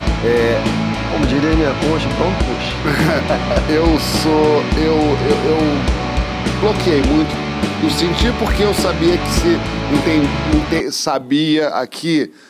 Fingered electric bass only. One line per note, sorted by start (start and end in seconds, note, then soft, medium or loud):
0.07 0.35 A1 loud
0.37 0.64 A1 medium
0.67 0.94 A1 loud
0.95 1.23 A1 medium
1.24 1.79 A1 medium
1.82 2.10 A1 medium
2.11 2.39 A#1 medium
2.40 2.68 B1 loud
2.70 2.97 B1 medium
2.99 3.26 E2 loud
3.29 3.56 B1 medium
3.57 4.11 B1 loud
4.15 4.42 B1 medium
4.44 4.71 B2 medium
4.72 5.00 B1 medium
5.03 5.29 B1 medium
5.30 5.57 B1 loud
5.59 5.87 B1 medium
5.87 6.43 B1 loud
6.47 6.74 B1 medium
6.75 7.03 B1 loud
7.04 7.32 D2 loud
7.33 7.60 D2 loud
7.61 7.89 G2 loud
7.90 8.18 D2 medium
8.21 8.76 D2 loud
8.78 9.06 D2 loud
9.08 9.35 G1 loud
9.37 9.64 A1 medium
9.65 9.93 A1 loud
9.94 10.22 A1 medium
10.24 10.52 C#2 medium
10.53 10.80 D2 medium